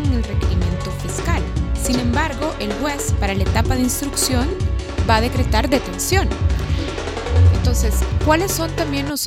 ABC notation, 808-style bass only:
X:1
M:4/4
L:1/8
Q:1/4=158
K:Amix
V:1 name="808-style bass" clef=bass
z2 A,,, F,,,3 B,,, A,,, | A,,,2 z E,,,4- E,,, | z2 G,,, E,,,4- E,,, | z2 G,,, E,,,4- E,,, |
z2 G,,, E,,,3 F,, A,,, | B,,,2 z F,,,4- F,,, |]